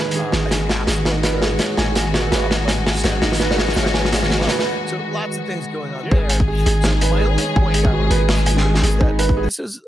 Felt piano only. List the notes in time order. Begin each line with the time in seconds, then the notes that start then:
Already playing: D#4 F#4 G#4 B4 G#5
0.15 G#4
0.33 G#4
0.51 G#5
0.69 G#4
0.87 G#4
1.06 D#4
1.23 B4
1.41 G#4
1.60 C#5
1.77 G#5
1.95 G#4
2.13 F#4
2.32 B4
2.49 G#4
2.68 G#5
2.86 G#4
3.04 G#4
3.22 D#4
3.40 B4
3.58 G#4
3.76 C#5
3.94 G#5
4.12 G#4
4.30 F#4
4.48 B4
6.12 G#4
6.30 G#5
6.48 G#4
6.66 G#4
6.84 D#4
7.02 B4
7.20 G#4
7.38 C#5
7.56 G#5
7.74 G#4
7.92 F#4
8.10 B4
8.28 G#4
8.46 G#5
8.64 G#4
8.82 G#4
9.01 D#4
9.19 B4
9.37 G#4